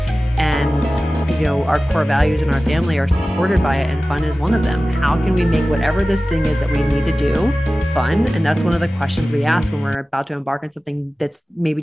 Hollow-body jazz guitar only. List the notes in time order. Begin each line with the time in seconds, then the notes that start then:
0.09 F#5
0.38 G5
0.55 G#5
0.85 E5
1.02 F#5
1.29 D#5
1.46 E5
1.74 D#5
1.90 C#5
2.21 B4
2.38 A#4
3.57 E3 A#3 D#4
4.47 E3 A#3 D#4
5.10 E3 A#3 D#4
5.54 E3 A#3 D#4
6.75 A3 D#4 G#4
7.66 A3 D#4 G#4
8.11 A3 D#4 G#4
8.55 E3 A#3 D#4
9.47 E3 A#3 D#4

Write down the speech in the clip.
Mm-hmm. And you know our core values in our family are supported by it and fun is one of them how mm-hmm. can we make whatever this thing is that we need to do fun and that's one of the questions we ask when we're about to embark on something that's maybe